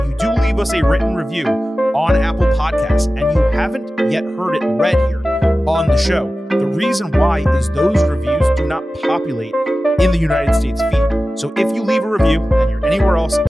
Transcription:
0.00 0.33 A1 loud
0.19 0.26 A4 medium
0.19 0.27 C#5 medium
0.19 0.31 E5 medium
0.36 0.79 A#1 medium
0.36 0.48 A3 medium
0.36 0.48 C#4 medium
0.36 0.48 E4 medium
0.36 0.48 A4 medium
0.36 0.47 E5 medium
0.36 0.49 E5 medium
0.69 0.78 E5 medium
0.82 1.11 A1 medium
0.82 0.89 A4 medium
0.82 0.94 C#5 medium
0.82 0.90 E5 medium
1.00 1.11 A3 medium
1.00 1.11 C#4 medium
1.00 1.11 E4 medium
1.00 1.12 A4 medium
1.00 1.12 E5 medium
1.45 1.59 A3 medium
1.45 1.60 C#4 medium
1.45 1.60 E4 medium
1.45 1.60 A4 medium
1.45 1.60 E5 loud
1.78 1.89 C5 medium
2.08 2.37 A1 loud
2.08 2.23 A3 medium
2.08 2.23 C#4 medium
2.08 2.23 E4 medium
2.08 2.23 A4 medium
2.08 2.21 C#5 medium
2.08 2.24 C#5 medium
2.40 2.86 A1 loud
2.40 2.52 C5 loud
2.71 2.79 A4 medium
2.71 2.80 C5 medium
2.71 2.84 D5 medium
2.89 3.31 A#1 medium
2.89 3.00 A3 medium
2.89 3.01 C4 medium
2.89 3.01 F4 medium
2.89 3.01 A4 medium
2.89 2.99 D5 medium
2.89 3.01 D5 medium
3.21 3.30 D5 medium
3.34 3.64 A1 loud
3.34 3.42 A4 medium
3.34 3.47 C5 medium
3.34 3.43 D5 medium
3.52 3.64 A3 medium
3.52 3.64 C4 medium
3.52 3.64 F4 medium
3.52 3.64 A4 medium
3.52 3.64 D5 medium
3.98 4.12 A3 loud
3.98 4.12 C4 medium
3.98 4.13 F4 medium
3.98 4.13 A4 medium
3.98 4.13 C5 loud
4.48 4.57 C5 medium
4.61 4.75 A3 medium
4.61 4.76 C4 medium
4.61 4.76 F4 medium
4.61 4.76 A4 medium
4.61 4.76 D5 medium
4.79 4.88 D5 medium
4.93 5.38 C2 loud
4.93 5.05 C5 loud
5.24 5.31 G4 medium
5.24 5.32 C5 medium
5.24 5.36 E5 medium
5.42 5.84 D2 medium
5.42 5.53 G3 medium
5.42 5.53 C4 medium
5.42 5.54 E4 medium
5.42 5.54 G4 medium
5.42 5.54 A#4 medium
5.42 5.52 E5 medium
5.74 5.83 E5 medium
5.87 6.16 C2 medium
5.87 5.95 G4 medium
5.87 5.95 C5 medium
5.87 6.00 D5 medium
6.05 6.16 G3 medium
6.05 6.16 C4 medium
6.05 6.17 E4 medium
6.05 6.17 G4 medium
6.05 6.17 C5 medium
6.50 6.65 G3 medium
6.50 6.65 C4 medium
6.50 6.65 E4 medium
6.50 6.65 G4 medium
6.50 6.66 C5 loud
6.83 6.94 C5 medium
7.13 7.43 C2 loud
7.13 7.28 G3 medium
7.13 7.28 C4 medium
7.13 7.28 E4 medium
7.13 7.28 G4 medium
7.13 7.26 D5 medium
7.13 7.29 D5 medium
7.46 7.91 D2 loud
7.46 7.57 C5 loud
7.77 7.84 A4 medium
7.77 7.85 C5 medium
7.77 7.89 D5 medium
7.94 8.36 D2 medium
7.94 8.06 C4 medium
7.94 8.06 D4 medium
7.94 8.06 F4 medium
7.94 8.07 A4 medium
7.94 8.04 D5 medium
7.94 8.07 D5 medium
8.27 8.36 D5 medium
8.40 8.69 C2 medium
8.40 8.47 A4 medium
8.40 8.52 C5 medium
8.40 8.48 D5 medium
8.58 8.69 C4 medium
8.58 8.69 D4 medium
8.58 8.69 F4 medium
8.58 8.70 A4 medium
8.58 8.70 C5 medium
9.03 9.18 C4 medium
9.03 9.18 D4 medium
9.03 9.18 F4 medium
9.03 9.18 A4 medium
9.03 9.18 C5 loud
9.53 9.62 C5 medium
9.66 9.81 C4 medium
9.66 9.81 D4 medium
9.66 9.81 F4 medium
9.66 9.81 A4 medium
9.66 9.81 C5 medium
9.84 9.94 D5 medium
9.98 10.44 A1 loud
9.98 10.10 C#5 loud
10.29 10.37 A4 medium
10.29 10.38 C#5 medium
10.29 10.41 E5 medium
10.47 10.89 A#1 medium
10.47 10.58 A3 medium
10.47 10.59 C#4 medium
10.47 10.59 E4 medium
10.47 10.59 A4 medium
10.47 10.57 E5 medium
10.47 10.59 E5 medium
10.79 10.88 E5 medium
10.93 11.22 A1 medium
10.93 11.00 A4 medium
10.93 11.04 C#5 medium
10.93 11.01 C#5 medium
11.10 11.22 A3 medium
11.10 11.22 C#4 medium
11.10 11.22 E4 medium
11.10 11.22 A4 medium
11.10 11.22 C#5 medium
11.56 11.70 A3 medium
11.56 11.70 C#4 medium
11.56 11.71 E4 medium
11.56 11.71 A4 medium
11.56 11.71 C#5 loud
11.88 11.99 C5 medium
12.19 12.48 A1 medium
12.19 12.33 A3 medium
12.19 12.33 C#4 medium
12.19 12.34 E4 medium
12.19 12.34 A4 medium
12.19 12.31 C#5 medium
12.19 12.34 E5 medium
12.51 12.96 A1 loud
12.51 12.63 C5 loud
12.82 12.89 A4 medium
12.82 12.90 C5 medium
12.82 12.94 D5 medium
12.99 13.42 A#1 medium
12.99 13.11 A3 medium
12.99 13.11 C4 medium
12.99 13.11 F4 medium
12.99 13.12 A4 medium
12.99 13.09 D5 medium
12.99 13.12 D5 medium
13.32 13.41 D5 medium

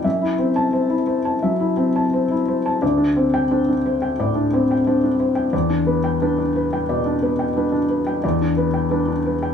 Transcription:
0.04 1.39 F#2 soft
0.04 0.32 E5 soft
0.22 0.50 E4 soft
0.39 0.94 C4 soft
0.39 0.67 C5 soft
0.56 0.84 A5 medium
0.73 1.01 C5 soft
0.90 1.18 E4 soft
1.07 1.35 C5 soft
1.25 1.53 A5 soft
1.43 1.99 F#3 soft
1.43 1.70 E5 soft
1.60 1.88 E4 soft
1.77 2.33 C4 soft
1.77 2.05 C5 soft
1.96 2.23 A5 soft
2.13 2.41 C5 soft
2.31 2.58 E4 soft
2.48 2.75 C5 soft
2.66 2.82 A5 soft
2.82 4.15 D2 medium
2.82 3.09 D5 soft
2.98 3.26 D4 soft
3.16 3.71 C4 soft
3.16 3.44 C5 soft
3.34 3.61 G5 medium
3.51 3.67 D4 soft
3.51 3.78 C5 soft
3.69 3.95 D4 soft
3.86 4.12 C5 soft
4.02 4.29 G5 soft
4.19 4.73 A2 soft
4.19 4.46 D5 soft
4.35 4.62 D4 soft
4.53 5.06 C4 soft
4.53 4.80 C5 soft
4.71 4.97 G5 soft
4.87 5.02 D4 soft
4.87 5.13 C5 soft
5.04 5.30 D4 soft
5.20 5.46 C5 soft
5.35 5.52 G5 soft
5.53 6.85 E2 medium
5.53 5.80 D5 medium
5.69 5.97 D4 soft
5.87 6.42 B3 soft
5.87 6.14 B4 soft
6.04 6.31 G5 medium
6.22 6.37 D4 soft
6.22 6.49 B4 medium
6.38 6.65 D4 soft
6.56 6.82 B4 soft
6.73 6.99 G5 soft
6.89 7.42 B2 soft
6.89 7.16 D5 medium
7.06 7.32 D4 soft
7.23 7.76 B3 soft
7.23 7.49 B4 soft
7.39 7.66 G5 soft
7.56 7.70 D4 soft
7.56 7.83 B4 soft
7.72 7.99 D4 soft
7.89 8.17 B4 soft
8.07 8.33 G5 soft
8.24 9.53 E2 medium
8.24 8.50 D5 medium
8.41 8.67 D4 soft
8.57 9.10 B3 soft
8.57 8.84 B4 soft
8.74 9.00 G5 soft
8.91 9.06 D4 soft
8.91 9.17 B4 medium
9.08 9.35 D4 soft
9.26 9.52 B4 soft
9.43 9.53 G5 soft

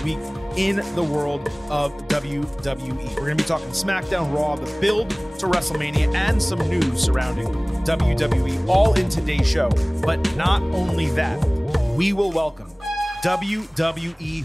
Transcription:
0.00 2.50 G#3 medium
0.00 9.35 C#4 medium
0.00 2.50 F4 medium
0.00 2.49 A#4 medium
0.28 closed hi-hat medium
0.60 closed hi-hat medium
0.82 closed hi-hat medium
1.14 closed hi-hat medium
1.46 cross-stick medium
1.46 closed hi-hat medium
1.67 closed hi-hat medium
1.99 closed hi-hat medium
2.10 finger snap loud
2.10 snare loud
2.21 closed hi-hat medium
2.32 closed hi-hat medium
2.53 5.92 F#3 medium
2.53 5.92 D#4 medium
2.53 9.35 A#4 medium
2.53 closed hi-hat medium
2.85 closed hi-hat medium
3.17 cross-stick medium
3.17 closed hi-hat medium
3.39 finger snap medium
3.39 snare loud
3.39 closed hi-hat medium
3.71 closed hi-hat medium
4.03 closed hi-hat medium
4.24 closed hi-hat medium
4.57 closed hi-hat medium
4.88 cross-stick medium
4.88 closed hi-hat medium
5.10 snare medium
5.10 closed hi-hat medium
5.42 closed hi-hat medium
5.53 finger snap loud
5.53 snare loud
5.64 closed hi-hat soft
5.75 cross-stick loud
5.75 closed hi-hat medium
5.96 6.27 A#1 loud
5.96 9.35 G#3 medium
5.96 9.35 F4 medium
5.96 kick loud
5.96 closed hi-hat medium
6.28 6.51 F2 loud
6.28 kick medium
6.28 closed hi-hat medium
6.49 6.60 A#2 loud
6.60 7.01 F2 loud
6.60 cross-stick medium
6.60 closed hi-hat medium
6.82 finger snap medium
6.82 snare loud
6.82 closed hi-hat medium
7.03 7.37 A#1 loud
7.03 kick loud
7.13 closed hi-hat medium
7.35 7.45 A#2 loud
7.46 7.97 A#1 loud
7.46 closed hi-hat medium
7.67 closed hi-hat medium
8.00 8.30 A#2 loud
8.00 kick medium
8.00 closed hi-hat medium
8.31 8.65 F2 loud
8.31 kick medium
8.31 cross-stick medium
8.31 closed hi-hat medium
8.53 closed hi-hat medium
8.64 8.74 A#2 loud
8.74 8.85 A#1 loud
8.74 kick loud
8.85 9.08 A#2 loud
8.85 kick medium
8.85 closed hi-hat medium
8.96 finger snap loud
8.96 snare loud
9.07 9.17 G#1 loud
9.07 closed hi-hat medium
9.17 9.38 A#1 loud
9.17 closed hi-hat medium
9.39 9.62 D#2 loud
9.39 12.78 F#3 medium
9.39 12.78 C#4 medium
9.39 12.78 D#4 medium
9.39 12.78 A#4 medium
9.39 kick loud
9.39 closed hi-hat medium
9.60 9.70 C#2 loud
9.71 10.02 D#2 loud
9.71 kick medium
9.71 closed hi-hat medium
10.03 10.37 D#2 loud
10.03 cross-stick medium
10.03 closed hi-hat medium
10.24 finger snap medium
10.24 snare loud
10.24 closed hi-hat medium
10.35 10.45 F#3 loud
10.46 10.87 D#2 loud
10.46 kick loud
10.56 closed hi-hat medium
10.89 11.33 D#2 loud
10.89 closed hi-hat medium
11.10 closed hi-hat medium
11.32 11.42 D#3 loud
11.42 11.65 D#2 loud
11.42 kick medium
11.42 closed hi-hat medium
11.64 11.74 D#3 loud
11.74 11.96 A#2 loud
11.74 kick medium
11.74 cross-stick medium
11.74 closed hi-hat medium
12.82 13.22 G#5 loud

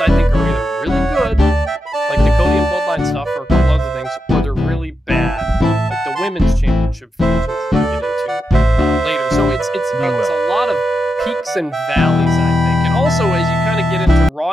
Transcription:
0.07 0.29 E1 medium
0.07 0.16 E3 medium
0.07 0.17 G3 medium
0.07 0.17 C#4 medium
0.07 0.17 E4 medium
0.07 0.27 B4 medium
0.07 0.27 D5 medium
0.29 0.35 D5 medium
0.33 0.56 A1 medium
0.33 0.51 E3 medium
0.33 0.51 G3 medium
0.33 0.51 C#4 medium
0.33 0.51 E4 medium
0.33 0.84 A4 medium
0.33 0.83 C#5 medium
0.86 1.08 E1 medium
0.86 1.03 E3 medium
0.86 1.03 G3 soft
0.86 1.04 C#4 medium
0.86 1.03 E4 medium
0.86 1.15 F#5 medium
0.91 1.13 C#5 medium
1.14 1.27 C#5 medium
1.14 1.26 E5 medium
1.19 1.24 B1 soft
1.25 1.31 C2 medium
1.32 1.37 C#2 medium
1.38 1.61 D2 medium
1.38 1.48 D3 medium
1.38 1.48 A3 medium
1.38 1.48 D4 medium
1.38 1.48 G4 medium
1.38 1.65 D5 medium
1.38 1.64 A5 medium
1.66 1.76 E5 medium
1.66 1.75 G5 medium
1.86 1.92 B5 medium
1.93 2.95 D5 medium
1.93 2.94 A5 medium
2.17 2.40 A1 medium
2.17 2.27 D3 medium
2.17 2.27 A3 medium
2.17 2.28 D4 medium
2.17 2.28 G4 medium
2.44 2.67 D2 medium
2.44 2.62 D3 medium
2.44 2.62 A3 medium
2.44 2.62 D4 medium
2.44 2.62 F#4 medium
2.97 3.20 A1 soft
2.97 3.15 D3 medium
2.97 3.15 A3 medium
2.97 3.15 D4 medium
2.97 3.15 F#4 medium
2.97 3.11 D5 medium
2.97 3.10 F#5 medium
3.25 3.37 B4 medium
3.25 3.37 D5 medium
3.50 3.72 C2 medium
3.50 3.59 C3 medium
3.50 3.60 E3 medium
3.50 3.60 G3 medium
3.50 3.60 B3 medium
3.50 3.60 E4 medium
3.50 3.76 C5 medium
3.50 3.76 E5 medium
3.78 4.02 C5 medium
3.78 4.02 E5 medium
4.04 4.17 E5 medium
4.04 4.16 G5 medium
4.29 4.52 G1 medium
4.29 4.39 C3 medium
4.29 4.39 E3 medium
4.29 4.39 G3 medium
4.29 4.39 B3 medium
4.29 4.40 E4 medium
4.55 4.78 C2 medium
4.55 4.73 C3 medium
4.55 4.73 E3 medium
4.55 4.74 G3 medium
4.55 4.74 B3 medium
4.55 4.74 E4 medium
5.09 5.31 G1 soft
5.09 5.26 C3 soft
5.09 5.26 E3 medium
5.09 5.26 G3 medium
5.09 5.26 B3 medium
5.09 5.27 E4 medium
5.09 5.35 E5 soft
5.09 5.37 A5 medium
5.37 5.61 E5 medium
5.37 5.61 G5 medium
5.41 5.47 F#1 soft
5.48 5.54 G1 medium
5.54 5.60 G#1 medium
5.61 5.83 A1 medium
5.61 5.70 E3 medium
5.61 5.71 A3 medium
5.61 5.71 C4 medium
5.61 5.71 E4 medium
5.61 5.87 E5 medium
5.61 5.89 A5 medium
5.91 6.14 F#5 medium
5.91 6.14 A5 medium
6.15 6.28 A5 medium
6.15 6.27 C6 medium
6.40 6.62 E1 medium
6.40 6.50 E3 medium
6.40 6.50 A3 medium
6.40 6.50 C4 medium
6.40 6.50 E4 medium
6.66 6.89 A1 medium
6.66 6.84 E3 medium
6.66 6.84 A3 medium
6.66 6.84 C4 medium
6.66 6.84 E4 medium
7.19 7.42 E1 soft
7.19 7.37 E3 medium
7.19 7.37 A3 medium
7.19 7.37 C4 medium
7.19 7.37 E4 medium
7.19 7.45 C5 medium
7.19 7.45 E5 medium
7.48 7.71 A4 medium
7.48 7.71 C5 medium
7.72 7.94 D2 medium
7.72 7.81 D3 medium
7.72 7.81 A3 medium
7.72 7.82 D4 medium
7.72 7.82 F#4 medium
7.72 7.98 A4 medium
7.72 8.00 D5 medium
8.02 8.25 B4 medium
8.02 8.26 D5 medium
8.28 8.39 D5 medium
8.28 8.39 F#5 medium
8.51 8.73 A1 loud
8.51 8.61 D3 medium
8.51 8.61 A3 medium
8.51 8.61 D4 medium
8.51 8.61 F#4 medium
8.51 9.54 C5 medium
8.51 9.62 E5 loud
8.77 9.00 D2 medium
8.77 8.95 D3 medium
8.77 8.95 A3 medium
8.77 8.95 D4 medium
8.77 8.96 F#4 medium
9.31 9.53 A1 medium
9.31 9.48 D3 medium
9.31 9.48 A3 medium
9.31 9.48 D4 medium
9.31 9.48 F#4 medium
9.59 11.40 B4 medium
9.59 11.40 D5 medium
11.19 11.30 C5 medium
11.19 11.30 E5 medium
11.46 11.58 D5 medium
11.46 11.58 F#5 medium
11.72 12.20 E5 medium
11.72 12.24 G5 medium
11.96 13.96 E2 medium
11.96 14.06 B2 medium
11.96 14.07 E3 medium
11.96 14.07 G3 medium
11.96 14.07 B3 medium
11.96 14.09 E4 medium
12.26 12.99 G5 medium
12.26 13.06 B5 medium
13.05 14.05 E5 medium
13.05 14.04 A5 medium
14.06 14.29 C2 medium
14.06 14.29 C3 medium
14.06 14.29 E3 medium
14.06 14.29 G3 medium
14.06 14.29 D4 medium
14.06 14.29 E4 medium
14.06 14.29 E5 medium
14.06 14.29 G5 medium

